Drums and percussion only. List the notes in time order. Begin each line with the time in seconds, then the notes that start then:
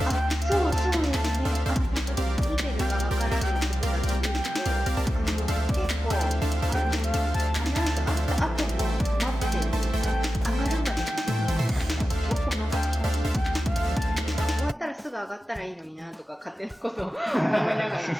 0.10 closed hi-hat
0.31 clap, snare, closed hi-hat
0.42 closed hi-hat
0.52 closed hi-hat
0.72 closed hi-hat
0.78 closed hi-hat
0.93 clap, closed hi-hat
1.04 snare
1.14 clap, closed hi-hat
1.25 snare, closed hi-hat
1.35 closed hi-hat
1.55 closed hi-hat
1.76 kick, closed hi-hat
1.97 clap, snare, closed hi-hat
2.07 closed hi-hat
2.17 closed hi-hat
2.38 kick, closed hi-hat
2.43 closed hi-hat
2.59 clap, closed hi-hat
2.79 closed hi-hat
2.90 closed hi-hat
3.00 closed hi-hat
3.21 closed hi-hat
3.41 closed hi-hat
3.62 clap, snare, closed hi-hat
3.73 closed hi-hat
3.83 closed hi-hat
4.03 closed hi-hat
4.09 closed hi-hat
4.24 clap, closed hi-hat
4.35 snare
4.45 clap, closed hi-hat
4.56 snare, closed hi-hat
4.66 closed hi-hat
4.86 closed hi-hat
5.07 kick, closed hi-hat
5.28 clap, snare, closed hi-hat
5.38 closed hi-hat
5.48 closed hi-hat
5.69 kick, closed hi-hat
5.74 closed hi-hat
5.90 clap, closed hi-hat
6.10 closed hi-hat
6.21 closed hi-hat
6.31 closed hi-hat
6.52 closed hi-hat
6.72 closed hi-hat
6.93 clap, snare, closed hi-hat
7.04 closed hi-hat
7.14 closed hi-hat
7.34 closed hi-hat
7.40 closed hi-hat
7.55 clap, closed hi-hat
7.66 snare
7.76 clap, closed hi-hat
7.87 snare, closed hi-hat
7.97 closed hi-hat
8.17 closed hi-hat
8.38 kick, closed hi-hat
8.59 clap, snare, closed hi-hat
8.69 closed hi-hat
8.79 closed hi-hat
9.00 kick, closed hi-hat
9.05 closed hi-hat
9.21 clap, closed hi-hat
9.41 closed hi-hat
9.52 closed hi-hat
9.62 closed hi-hat
9.83 closed hi-hat
10.03 closed hi-hat
10.24 clap, snare, closed hi-hat
10.35 kick, closed hi-hat
10.45 closed hi-hat
10.66 closed hi-hat
10.71 closed hi-hat
10.86 clap, closed hi-hat
10.97 snare
11.07 clap, closed hi-hat
11.18 snare, closed hi-hat
11.28 closed hi-hat, high tom
11.38 high tom
11.48 closed hi-hat, mid tom
11.59 mid tom
11.69 kick, closed hi-hat, ride, crash
11.80 clap
11.90 snare, closed hi-hat
12.00 kick, closed hi-hat
12.10 closed hi-hat
12.31 kick, closed hi-hat
12.36 closed hi-hat
12.52 clap, closed hi-hat
12.72 closed hi-hat
12.83 closed hi-hat
12.93 closed hi-hat
13.14 closed hi-hat
13.35 kick, closed hi-hat, ride
13.45 clap
13.55 snare, closed hi-hat
13.66 kick, closed hi-hat
13.76 closed hi-hat
13.97 kick, closed hi-hat
14.02 closed hi-hat
14.17 clap, closed hi-hat
14.28 snare
14.38 closed hi-hat
14.49 snare, closed hi-hat
14.59 closed hi-hat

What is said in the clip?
あ、そうそうですね。あの、本当見てる側からのことだけ言うと、あの、結構、あの、アナウンスあった後の待ってる、上がるまでの時間とかも、はいはい結構長く感じますよね。うんなんか、終わったらすぐ上がったらいいのになとか、勝手なことを 思いながら